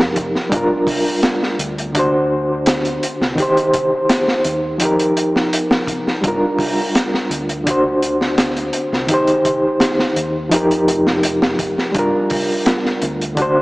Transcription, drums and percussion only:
0.00 snare
0.16 kick, closed hi-hat
0.35 snare
0.52 kick, closed hi-hat
0.87 kick, open hi-hat
1.23 snare, closed hi-hat
1.43 snare
1.59 closed hi-hat
1.78 closed hi-hat
1.95 kick, closed hi-hat
2.66 snare, closed hi-hat
2.85 closed hi-hat
3.03 closed hi-hat
3.22 snare
3.38 kick, closed hi-hat
3.57 closed hi-hat
3.74 kick, closed hi-hat
4.09 snare, closed hi-hat
4.28 snare
4.44 closed hi-hat
4.80 closed hi-hat
4.99 closed hi-hat
5.17 closed hi-hat
5.36 snare
5.53 closed hi-hat
5.71 snare
5.87 kick, closed hi-hat
6.07 snare
6.24 kick, closed hi-hat
6.59 kick, open hi-hat
6.95 snare, closed hi-hat
7.14 snare
7.31 closed hi-hat
7.49 closed hi-hat
7.67 kick, closed hi-hat
8.03 closed hi-hat
8.21 snare
8.38 snare, closed hi-hat
8.57 closed hi-hat
8.73 closed hi-hat
8.93 snare
9.09 kick, closed hi-hat
9.27 closed hi-hat
9.45 kick, closed hi-hat
9.80 snare, closed hi-hat
9.99 snare
10.16 closed hi-hat
10.51 closed hi-hat
10.71 closed hi-hat
10.88 closed hi-hat
11.07 snare
11.23 closed hi-hat
11.42 snare
11.59 kick, closed hi-hat
11.78 snare
11.95 kick, closed hi-hat
12.30 kick, open hi-hat
12.66 snare, closed hi-hat
12.85 snare
13.02 closed hi-hat
13.21 closed hi-hat
13.37 kick, closed hi-hat

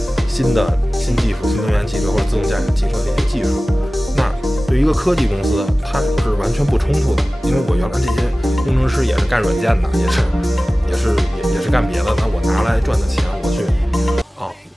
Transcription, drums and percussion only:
0.18 kick, snare
0.43 open hi-hat
0.68 kick
0.93 open hi-hat
1.18 kick, snare
1.43 open hi-hat
1.68 kick
1.93 open hi-hat
2.18 kick, snare
2.43 open hi-hat
2.68 kick
2.93 open hi-hat
3.18 kick, snare
3.43 open hi-hat
3.68 kick
3.93 open hi-hat
4.18 kick, snare
4.43 open hi-hat
4.68 kick
4.93 kick, open hi-hat
5.18 kick, snare
5.43 open hi-hat
5.68 kick
5.93 open hi-hat
6.18 kick, snare
6.43 open hi-hat
6.68 kick, cabasa
6.93 open hi-hat, cabasa
7.08 cabasa
7.18 kick, snare, cabasa
7.43 open hi-hat, cabasa
7.58 cabasa
7.68 kick, cabasa
7.93 open hi-hat, cabasa
8.08 cabasa, high woodblock
8.18 kick, snare, cabasa
8.43 open hi-hat, cabasa
8.58 cabasa, high woodblock
8.68 kick, cabasa
8.93 open hi-hat, cabasa
9.08 cabasa
9.18 kick, snare, cabasa
9.43 open hi-hat, cabasa
9.58 cabasa
9.68 kick, cabasa
9.93 open hi-hat, cabasa
10.08 cabasa, high woodblock
10.18 kick, snare, cabasa
10.43 open hi-hat, cabasa
10.58 cabasa, high woodblock
10.68 kick, cabasa
10.93 open hi-hat, cabasa
11.08 cabasa
11.18 kick, snare, cabasa
11.43 open hi-hat, cabasa
11.58 cabasa
11.68 kick, cabasa
11.93 open hi-hat, cabasa
12.08 cabasa, high woodblock
12.18 kick, snare, cabasa
12.43 open hi-hat, cabasa
12.58 cabasa, high woodblock
12.68 kick, cabasa
12.93 kick, open hi-hat, cabasa
13.08 cabasa
13.18 kick, snare, cabasa
13.43 open hi-hat, cabasa
13.58 cabasa
13.68 kick, cabasa
13.93 open hi-hat, cabasa, high woodblock
14.08 cabasa, high woodblock
14.18 snare

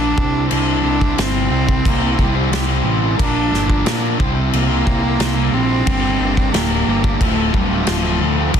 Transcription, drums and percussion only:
0.18 kick
0.51 crash
1.01 kick
1.18 snare, crash
1.69 kick
1.85 kick, crash
2.19 kick
2.53 snare, crash
3.19 kick, crash
3.54 snare
3.70 kick
3.86 snare, crash
4.20 kick
4.53 crash
4.87 kick
5.20 snare, crash
5.87 kick, crash
6.37 kick
6.54 snare, crash
7.04 kick
7.21 kick, crash
7.54 kick
7.87 snare, crash
8.54 kick, crash

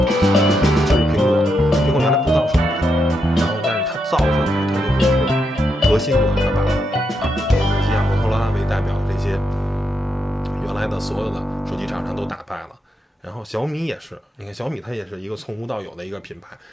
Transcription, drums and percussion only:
0.10 snare
0.23 snare
0.35 snare
0.50 snare
0.63 snare
0.76 snare
0.90 kick, closed hi-hat
1.19 closed hi-hat
1.46 closed hi-hat
1.73 snare, closed hi-hat
2.00 closed hi-hat
2.27 closed hi-hat
2.54 kick, closed hi-hat
2.82 closed hi-hat
3.10 closed hi-hat
3.37 snare, closed hi-hat
3.64 closed hi-hat
3.92 closed hi-hat
4.18 kick, closed hi-hat
4.46 closed hi-hat
4.74 closed hi-hat
5.02 snare, closed hi-hat
5.30 closed hi-hat
5.58 closed hi-hat
5.84 kick, closed hi-hat
6.11 closed hi-hat
6.40 closed hi-hat
6.68 snare
6.95 mid tom
7.09 snare
7.24 floor tom
7.37 snare
7.50 kick, crash

